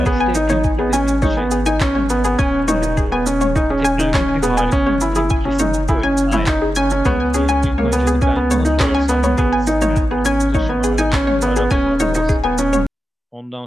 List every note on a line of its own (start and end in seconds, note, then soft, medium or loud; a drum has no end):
0.06 2.36 G#1 medium
0.06 0.26 B3 loud
0.06 0.15 G#4 medium
0.06 kick loud
0.06 shaker soft
0.20 0.27 G#5 loud
0.35 0.45 D#4 medium
0.35 shaker medium
0.49 0.69 D#4 medium
0.49 0.59 C#5 medium
0.49 mid tom medium
0.49 shaker soft
0.64 kick loud
0.64 shaker soft
0.79 0.89 B3 medium
0.79 0.88 G#4 medium
0.93 1.13 C#4 medium
0.93 0.99 G#5 loud
0.93 shaker medium
1.08 shaker soft
1.22 1.32 D#4 medium
1.22 1.31 C#5 medium
1.22 kick loud
1.22 mid tom medium
1.22 shaker soft
1.37 1.56 B3 medium
1.51 1.61 G#4 medium
1.51 shaker medium
1.66 1.76 D#4 medium
1.66 1.72 G#5 loud
1.66 shaker soft
1.81 2.00 C#4 medium
1.81 kick loud
1.81 clap medium
1.81 shaker soft
1.95 2.04 C#5 medium
1.95 mid tom medium
2.10 2.20 B3 medium
2.10 shaker medium
2.24 2.34 B3 medium
2.24 2.34 G#4 medium
2.24 shaker soft
2.38 4.69 D#1 medium
2.38 2.58 C#4 loud
2.38 2.45 G#5 loud
2.38 kick loud
2.38 shaker soft
2.68 2.78 D#4 medium
2.68 2.77 C#5 medium
2.68 mid tom medium
2.68 shaker medium
2.82 3.02 D#4 medium
2.82 shaker soft
2.97 3.06 G#4 medium
2.97 kick medium
2.97 shaker soft
3.12 3.21 B3 medium
3.12 3.18 G#5 loud
3.26 3.46 C#4 medium
3.26 shaker medium
3.41 3.50 C#5 medium
3.41 mid tom medium
3.41 shaker soft
3.56 3.65 D#4 medium
3.56 kick loud
3.56 shaker soft
3.70 3.90 C#4 medium
3.70 3.79 G#4 medium
3.84 3.91 G#5 loud
3.84 shaker medium
3.99 4.09 D#4 medium
3.99 shaker soft
4.14 4.33 C#4 medium
4.14 4.23 C#5 medium
4.14 kick loud
4.14 clap medium
4.14 mid tom medium
4.14 shaker soft
4.43 4.53 B3 medium
4.43 4.52 G#4 medium
4.43 shaker medium
4.57 4.67 B3 medium
4.57 4.63 G#5 loud
4.57 shaker soft
4.72 7.02 F#1 medium
4.72 4.92 C#4 loud
4.72 kick loud
4.72 shaker soft
4.86 4.96 C#5 medium
4.86 mid tom medium
5.01 5.11 E4 medium
5.01 shaker medium
5.15 5.36 E4 medium
5.15 5.25 G#4 medium
5.15 shaker soft
5.30 5.36 G#5 loud
5.30 kick loud
5.30 shaker soft
5.45 5.55 C#4 medium
5.59 5.79 D#4 medium
5.59 5.69 C#5 medium
5.59 mid tom medium
5.59 shaker medium
5.74 shaker soft
5.88 5.99 E4 medium
5.88 5.98 G#4 medium
5.88 kick loud
5.88 shaker soft
6.03 6.23 C#4 medium
6.03 6.09 G#5 loud
6.17 shaker medium
6.32 6.42 E4 medium
6.32 6.42 C#5 medium
6.32 mid tom medium
6.32 shaker soft
6.46 6.67 D#4 medium
6.46 kick loud
6.46 clap medium
6.46 shaker soft
6.62 6.71 G#4 medium
6.76 6.86 C#4 medium
6.76 6.82 G#5 loud
6.76 shaker medium
6.90 7.01 C#4 medium
6.90 shaker soft
7.05 9.35 C#2 medium
7.05 7.25 B3 loud
7.05 7.14 C#5 medium
7.05 kick loud
7.05 mid tom medium
7.05 shaker soft
7.34 7.44 C#4 medium
7.34 7.43 G#4 medium
7.34 shaker medium
7.49 7.69 C#4 medium
7.49 7.55 G#5 loud
7.49 shaker soft
7.63 kick loud
7.63 shaker soft
7.78 7.88 A#3 medium
7.78 7.87 C#5 medium
7.78 mid tom medium
7.92 8.12 B3 medium
7.92 shaker medium
8.07 8.16 G#4 medium
8.07 shaker soft
8.21 8.31 C#4 medium
8.21 8.28 G#5 loud
8.21 kick loud
8.21 shaker soft
8.36 8.56 B3 medium
8.51 8.60 C#5 medium
8.51 mid tom medium
8.51 shaker medium
8.65 8.75 D#4 medium
8.65 shaker soft
8.80 8.99 C#4 medium
8.80 8.89 G#4 medium
8.80 kick loud
8.80 clap medium
8.80 shaker soft
8.95 9.01 G#5 loud
9.09 9.19 B3 medium
9.09 shaker medium
9.23 9.33 B3 medium
9.23 9.33 C#5 medium
9.23 mid tom medium
9.23 shaker soft
9.38 11.68 G#1 medium
9.38 9.58 B3 loud
9.38 9.48 G#4 medium
9.38 kick loud
9.38 shaker soft
9.53 9.59 G#5 loud
9.67 9.77 D#4 medium
9.67 shaker medium
9.81 10.01 D#4 medium
9.81 9.91 C#5 medium
9.81 mid tom medium
9.81 shaker soft
9.96 kick loud
9.96 shaker soft
10.11 10.21 B3 medium
10.11 10.20 G#4 medium
10.25 10.45 C#4 medium
10.25 10.32 G#5 loud
10.25 shaker medium
10.40 shaker soft
10.54 10.64 D#4 medium
10.54 10.64 C#5 medium
10.54 kick loud
10.54 mid tom medium
10.54 shaker soft
10.69 10.88 B3 medium
10.84 10.93 G#4 medium
10.84 shaker medium
10.98 11.08 D#4 medium
10.98 11.04 G#5 loud
10.98 shaker soft
11.13 11.33 C#4 medium
11.13 kick loud
11.13 clap medium
11.13 shaker soft
11.27 11.36 C#5 medium
11.27 mid tom medium
11.42 11.52 B3 medium
11.42 shaker medium
11.56 11.67 B3 medium
11.56 11.66 G#4 medium
11.56 shaker soft
11.71 12.87 D#1 medium
11.71 11.91 C#4 loud
11.71 11.77 G#5 loud
11.71 kick loud
11.71 shaker soft
12.00 12.10 D#4 medium
12.00 12.09 C#5 medium
12.00 mid tom medium
12.00 shaker medium
12.14 12.34 D#4 medium
12.14 shaker soft
12.29 12.38 G#4 medium
12.29 kick loud
12.29 shaker soft
12.44 12.54 B3 medium
12.44 12.50 G#5 loud
12.58 12.78 C#4 medium
12.58 shaker medium
12.73 12.82 C#5 medium
12.73 mid tom medium
12.73 shaker soft